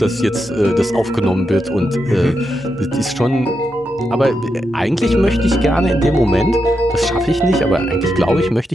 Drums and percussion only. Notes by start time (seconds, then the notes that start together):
0.06 kendang low
0.20 kendang slap
0.35 kendang high, kendang low
0.65 kendang high, kendang low
1.09 kendang slap
1.23 kendang high
1.38 kendang slap
1.95 kendang slap
2.09 kendang low
2.24 kendang slap
2.37 kendang low
2.52 kendang slap
2.65 kendang high, kendang low
2.92 kendang high, kendang low
3.06 kendang slap
3.33 kendang slap
3.46 kendang high
3.60 kendang slap
3.86 kendang slap
4.12 kendang slap
4.25 kendang high, kendang low
5.14 kendang slap
5.26 kendang high
5.39 kendang slap
5.51 kendang high, kendang low
5.77 kendang low
5.89 kendang slap
6.02 kendang high, kendang low
6.14 kendang slap
6.26 kendang low
6.39 kendang slap
6.64 kendang slap
6.89 kendang slap
7.02 kendang high
7.15 kendang slap
7.40 kendang slap
7.53 kendang high, kendang low
7.78 kendang low
7.90 kendang slap
8.03 kendang low
8.16 kendang slap
8.41 kendang slap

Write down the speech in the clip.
dass jetzt äh, das aufgenommen wird und äh, mhm. äh, das ist schon. Aber äh, eigentlich möchte ich gerne in dem Moment, das schaffe ich nicht, aber eigentlich glaube ich, möchte